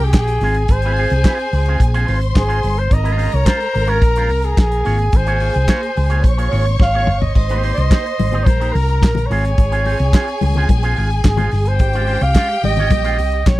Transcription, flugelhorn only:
0.04 G#4
0.18 G#4
0.72 C5
2.37 G#4
2.79 C5
2.93 D#5
3.34 C#5
3.46 C5
3.89 A#4
4.44 G#4
4.59 G#4
5.16 C5
6.82 F5
7.20 D#5
7.34 D#5
7.74 D#5
8.45 C5
8.72 A#4
9.26 C#5
11.25 G#4
11.68 C5
12.23 F5
12.65 D#5
13.47 C#5

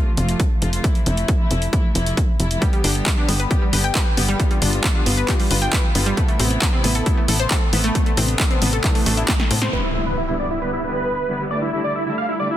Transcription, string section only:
Already playing: C3 F3 A3 F4
0.17 C3 F3 A3 F4
0.62 C3 F3 A3 F4
0.73 C3 F3 A3 F4
0.84 C3 F3 A3 E4
1.06 C3 F3 A3 E4
1.40 C3 F3 A3 E4
1.73 C3 F3 A3 E4
1.95 C3 F3 A3 E4
2.39 C3 F3 A3 E4
2.50 C3 F3 A3 E4
2.61 D3 G3 B3 G4
2.84 D3 G3 B3 G4
3.17 D3 G3 B3 G4
3.51 D3 G3 B3 G4
3.73 D3 G3 B3 G4
4.17 D3 G3 B3 G4
4.29 D3 G3 B3 G4
4.40 D3 G3 B3 F4
4.62 D3 G3 B3 F4
4.95 D3 G3 B3 F4
5.28 D3 G3 B3 F4
5.51 D3 G3 B3 F4
5.95 D3 G3 B3 F4
6.06 D3 G3 B3 F4
6.17 C3 A3 B3 E4
6.39 C3 A3 B3 E4
6.73 C3 A3 B3 E4
7.06 C3 A3 B3 E4
7.29 C3 A3 B3 E4
7.73 C3 A3 B3 E4
7.84 C3 A3 B3 E4
7.95 C3 A3 B3 D4
8.17 C3 A3 B3 D4
8.51 C3 A3 B3 D4
8.84 C3 A3 B3 D4
9.06 C3 A3 B3 D4
9.51 C3 A3 B3 D4
9.62 C3 A3 B3 D4
9.73 D3 G3 B3 E4
9.95 D3 G3 B3 E4
10.28 D3 G3 B3 E4
10.62 D3 G3 B3 E4
10.84 D3 G3 B3 E4
11.28 D3 G3 B3 E4
11.39 D3 G3 B3 E4
11.51 D3 G3 A3 E4
11.73 D3 G3 A3 E4
12.06 D3 G3 A3 E4
12.40 D3 G3 A3 E4

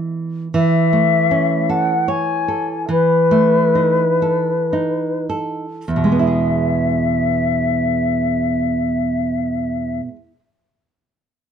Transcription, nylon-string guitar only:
Already playing: E3 G#3 E4
0.54 E3
0.93 A3
1.31 C#4
1.69 A4
2.08 C#5
2.48 A4
2.89 E3
3.31 A3
3.75 D#4
4.22 A4
4.73 D#4
5.29 A4
5.88 E2
5.96 B2
6.04 G#3
6.12 B3
6.19 E4
6.27 G#4

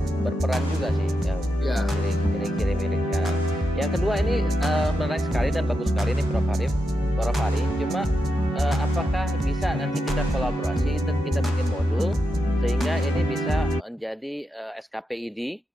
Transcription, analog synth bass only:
Already playing: E2
0.40 E2
0.88 E2
1.42 B1
1.90 E2
2.59 E2
3.13 E2
3.61 E2
4.15 B1
4.63 E2
5.31 D2
5.86 D2
6.34 D2
6.88 A1
7.36 D2
8.04 D2
8.58 D2
9.06 D2
9.60 A1
10.08 D1
10.76 E2
11.31 E2
11.79 E2
12.33 B1
12.81 E2
13.49 E2

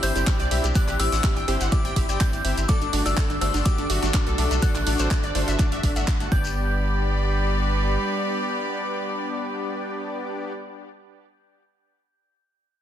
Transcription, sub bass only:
0.03 G1
0.16 G1
0.40 B1
0.51 B1
0.64 B1
0.88 A1
1.00 A1
1.12 A1
1.36 G1
1.48 G1
1.61 G1
1.85 G1
1.96 G1
2.09 G1
2.33 G1
2.45 G1
2.57 G1
2.82 G1
2.93 G1
3.06 G1
3.30 G1
3.41 G1
3.54 G1
3.78 G1
3.90 G1
4.03 G1
4.27 B1
4.38 B1
4.51 B1
4.75 A1
4.87 A1
4.99 A1
5.24 G1
5.35 G1
5.48 G1
5.72 G1
5.83 G1
5.96 G1
6.20 G1
6.32 G1

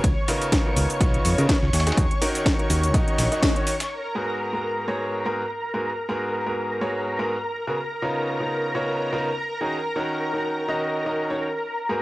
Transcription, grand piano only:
0.28 C#3 B3 D#4 F4 A#4
0.66 C#3 B3 D#4 F4 A#4
1.01 C#3 B3 D#4 F4 C#5
1.38 C#3 B3 D#4 F4 A#4
1.87 D#3 C#4 D#4 F#4 G#4
2.22 D#3 C#4 D#4 F#4 A#4
2.59 D#3 C#4 D#4 F#4 A#4
2.94 D#3 C#4 D#4 F#4 D#5
3.32 D#3 C#4 D#4 F#4 D#5
3.56 D#3 C#4 D#4 F#4 C#5
4.15 G#2 B3 F#4 G#4 A#4
4.53 G#2 B3 F#4 G#4 A#4
4.88 G#2 B3 F#4 G#4 C#5
5.26 G#2 B3 F#4 G#4 A#4
5.74 G#2 B3 F#4 G#4 A#4
6.09 G#2 B3 F#4 G#4 A#4
6.46 G#2 B3 F#4 G#4 A#4
6.81 G#2 B3 F#4 G#4 C#5
7.19 G#2 B3 F#4 G#4 A#4
7.67 C#3 B3 F#4 G#4 A#4
8.02 C#3 B3 C#4 D#4 F4 A#4
8.40 C#3 B3 C#4 D#4 F4 A#4
8.75 C#3 B3 C#4 D#4 F4 C#5
9.12 C#3 B3 C#4 D#4 F4 A#4
9.61 D#3 C#4 D#4 F#4 G#4
9.96 D#3 C#4 D#4 F#4 A#4
10.33 D#3 C#4 D#4 F#4 A#4
10.68 D#3 C#4 D#4 F#4 D#5
11.06 D#3 C#4 D#4 F#4 D#5
11.30 D#3 C#4 D#4 F#4 C#5
11.89 G#2 B3 F#4 G#4 A#4

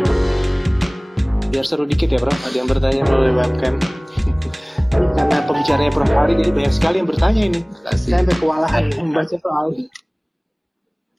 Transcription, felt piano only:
0.00 F#3 C#4
0.04 F4 G#4
0.09 A#4
3.01 D#3 C#4
3.06 F#4 G4
3.12 B4
4.91 D#3 C#4 F#4 G4 D#5
4.96 B4
5.17 G5
5.31 F#5
5.54 A5
5.70 B5
6.02 G#3 D#4
6.06 F#4 A#4
6.10 B4 C#5

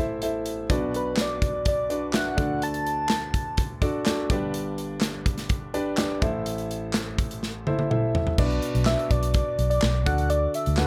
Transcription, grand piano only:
Already playing: A1 A2 E4 A4 C5 E5
0.22 E4 A4 C5 E5
0.70 B1 B2 D4 F#4 B4 D5
1.90 D4 F#4 B4 D5
2.13 D4 F#4 B4 E5
2.37 D2 D3 D4 F#4 A4 D5
3.82 D4 F#4 A4 D5
4.06 D4 F#4 A4 D5
4.31 G1 G2 D4 G4 B4 D5
5.74 D4 G4 B4 D5
5.98 D4 G4 B4 D5
6.22 A1 A2 E4 A4 C5 E5
7.67 E4 A4 C5 E5
7.90 E4 A4 C5 E5
8.39 B2 D4 F#4 B4 D5
8.86 D4 F#4 B4 D5
10.06 D3 D4 F#4 A4 D5
10.79 D4 F#4 A4 B4

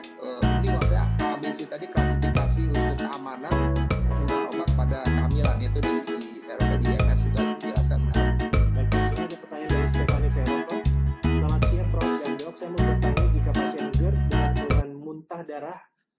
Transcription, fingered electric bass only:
0.43 B1
0.82 A1
1.97 C#2
2.36 B1
3.52 C#2
3.91 B1
4.68 C#2
5.07 D#2
5.31 B1
5.45 G#1
6.61 B1
7.00 A1
7.77 C#2
8.15 B1
8.53 G#1
9.70 C#2
10.09 B1
10.86 C#2
11.24 D#2
11.49 B1
11.62 G#1
12.79 B1
13.17 A1
13.94 C#2
14.33 B1
14.70 G#1

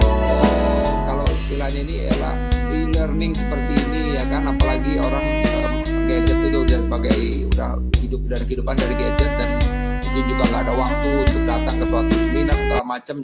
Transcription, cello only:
Already playing: A3
2.13 B3
2.96 G#3
3.37 B3
4.21 C#4
4.62 D#4
4.82 C#4
5.03 D#4
5.86 E4
8.78 D4
9.63 B3
10.05 C4
10.88 D4
11.30 E4
11.51 D#4
11.71 E4
12.54 G#4

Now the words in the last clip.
eh, kalau istilahnya ini era e-learning seperti ini ya kan, apalagi orang em, gadget itu udah sebagai udah hidup dari kehidupan dari gadget dan mungkin juga nggak ada waktu untuk datang ke suatu seminar segala macam.